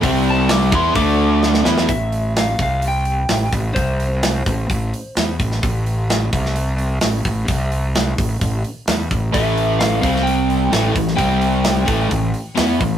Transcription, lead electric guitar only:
X:1
M:4/4
L:1/8
Q:1/4=129
K:Am
V:1 name="Lead electric guitar"
z a d' c' d'4 | e2 f f g3 z | c6- c z | z8 |
z8 | e2 f f g3 z | g6- g z |]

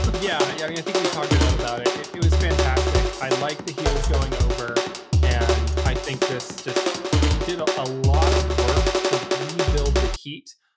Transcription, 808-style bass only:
X:1
M:4/4
L:1/8
Q:"Swing 16ths" 1/4=165
K:Dphr
V:1 name="808-style bass" clef=bass
G,,, z6 D,, | G,,, z3 D,,4 | G,,, z4 D,,, D,, F,,, | G,,, z3 D,,4 |
G,,, z6 D,, | G,,, z3 D,,4 | G,,, z4 G,,, C,, D,,, |]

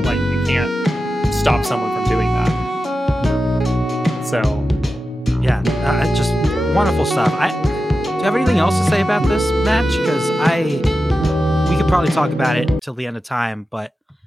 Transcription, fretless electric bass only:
X:1
M:4/4
L:1/16
Q:"Swing 16ths" 1/4=75
K:F#mix
V:1 name="Fretless electric bass" clef=bass
F,,,3 z3 G,,,2 z2 A,,,3 z3 | B,,,3 z3 C,,2 z2 B,,,2 A,,,4 | D,,3 z6 z F,,3 z C,,2- | C,,2 z4 =D,,2 ^D,,2 C,,2 z4 |]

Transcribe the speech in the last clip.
Like you can't stop someone from doing that." So Yeah, uh, just wonderful stuff. I do you have anything else to say about this match? Because I we could probably talk about it till the end of time, but